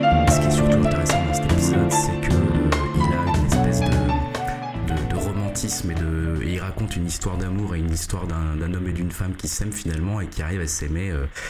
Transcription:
Already playing: tine electric piano D3 A3 E4 F4 B4 C5, string section D3 A3 C4 D4
0.03 grand piano F5
0.11 fretless electric bass D#2, cajon slap
0.27 fretless electric bass D2, tine electric piano D3 A3 D4 F4, cajon bass
0.31 tine electric piano C5, grand piano E5
0.52 cajon slap
0.58 grand piano D5
0.69 clean electric guitar D4, cajon slap
0.85 grand piano E5
1.10 grand piano F5, muted clean electric guitar stroke, cajon slap
1.49 fretless electric bass F2, tine electric piano D3 A3 E4 F4, clean electric guitar E4, cajon bass, cajon slap
1.53 tine electric piano D5
1.72 tine electric piano D3 A3 E4 F4, clean electric guitar F#4
1.76 tine electric piano C5
1.91 clean electric guitar E4, grand piano A5, cajon slap
2.29 fretless electric bass E2, tine electric piano D3 A3 E4 F4, muted clean electric guitar stroke, cajon bass
2.34 tine electric piano C5
2.54 clean electric guitar D4, cajon slap
2.72 grand piano C6, muted fretless electric bass stroke, cajon slap
2.95 fretless electric bass D2, cajon slap
3.00 grand piano B5
3.12 clean electric guitar C4, cajon slap
3.27 grand piano A5
3.34 fretless electric bass C2, cajon bass, cajon slap
3.51 fretless electric bass B1, tine electric piano B2 B3 D4 A4, string section D3 A3 B3 D4, grand piano F#5, cajon bass
3.56 tine electric piano C#5
3.76 cajon slap
3.82 grand piano G#5
3.92 clean electric guitar D4, cajon bass
4.09 grand piano A5
4.34 grand piano F#5, muted clean electric guitar stroke, cajon slap
4.63 grand piano G#5
4.74 fretless electric bass A1, clean electric guitar E4, cajon slap
4.89 grand piano F#5
4.97 tine electric piano B2 B3 D4 A4, clean electric guitar F#4, cajon bass
5.01 tine electric piano B4
5.15 clean electric guitar D4, grand piano E5, cajon slap
5.43 grand piano D5
5.55 tine electric piano B2 B3 D4 A4, muted clean electric guitar stroke, cajon bass
5.59 tine electric piano D5
5.70 grand piano F#5
5.79 clean electric guitar C#4, cajon slap
5.97 grand piano E5, muted fretless electric bass stroke, cajon slap
6.19 fretless electric bass B1, cajon slap
6.25 grand piano D5
6.36 fretless electric bass D#2, string section D#3 A#3 C#4 F5, tine electric piano D#3 A#3 F4 F#4, clean electric guitar A#3, cajon bass
6.40 tine electric piano C#5
6.52 grand piano D#5
6.60 cajon slap
6.78 grand piano F5, cajon slap
7.01 cajon slap
7.05 grand piano F#5
7.18 clean electric guitar D#4, cajon slap
7.32 grand piano F5
7.59 grand piano F#5, muted clean electric guitar stroke, cajon slap
7.86 grand piano F5
7.98 fretless electric bass F#2, tine electric piano D#3 A#3 F4 F#4 G#4, clean electric guitar E4, cajon bass, cajon slap
8.13 grand piano D#5
8.21 tine electric piano D#3 A#3 F4 F#4, clean electric guitar F#4
8.25 tine electric piano A#4
8.40 clean electric guitar D#4, grand piano C#5, cajon slap
8.63 cajon slap
8.79 fretless electric bass F2, tine electric piano D#3 A#3 F4 F#4, muted clean electric guitar stroke, cajon slap
8.83 tine electric piano D#5
9.02 clean electric guitar C#4, cajon slap
9.19 cajon slap
9.45 fretless electric bass D#2
9.60 clean electric guitar A#3, cajon bass
9.83 fretless electric bass E2, cajon bass

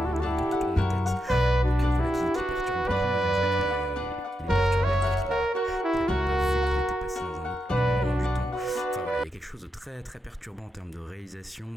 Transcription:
Already playing: upright bass D2, cavaquinho D4 A4 D5 F#5
0.05 trumpet F#4, violin section A4
0.12 trumpet E4, violin section G4
0.20 cavaquinho D4 A4 D5, trumpet F#4, violin section A4
0.24 trumpet E4, cavaquinho F#5
0.28 violin section G4
0.52 cavaquinho A4 D5 F#5
0.76 upright bass F#2, cavaquinho E4 A#4 C#5 F#5
1.06 cavaquinho A#4 C#5 F#5
1.29 upright bass B1, cavaquinho D4 B4 D5 F#5, trumpet B4, violin section D5
1.64 trumpet D4, violin section F#4
1.82 cavaquinho D4 B4 D5 F#5
2.00 trumpet E4, violin section G4
2.36 cavaquinho D4 B4 D5 F#5, trumpet F#4, violin section B4
2.88 upright bass F#2, cavaquinho D4 B4 D5 F#5, trumpet B4, violin section D5
3.43 cavaquinho D4 B4 D5 F#5
3.71 cavaquinho B4 D5 F#5
3.96 cavaquinho D4 B4 D5 F#5
4.24 cavaquinho B4 D5 F#5
4.48 upright bass F#1, cavaquinho F#4 A#4 C#5 F#5, trumpet A#4, violin section C#5
4.84 trumpet C#5, violin section E5
5.02 cavaquinho F#4 A#4 C#5 F#5
5.30 trumpet A#4, cavaquinho A#4 C#5 F#5, violin section C#5
5.54 cavaquinho F#4 A#4 C#5 F#5, trumpet F#4, violin section A#4
5.84 trumpet E4, violin section G4
6.08 upright bass C#2, cavaquinho F#4 A#4 C#5 F#5, trumpet F#4, violin section A#4
6.62 cavaquinho F#4 A#4 C#5 F#5
7.16 cavaquinho F#4 A#4 C#5 F#5
7.45 cavaquinho A#4 C#5 F#5
7.69 upright bass B1, cavaquinho D4 B4 D5 F#5, trumpet B4, violin section D5
8.04 trumpet D4, violin section F#4
8.23 cavaquinho D4 B4 D5 F#5
8.52 trumpet F#4, violin section B4, cavaquinho B4 D5 F#5
8.75 cavaquinho D4 B4 D5 F#5
9.06 trumpet B4, violin section D5

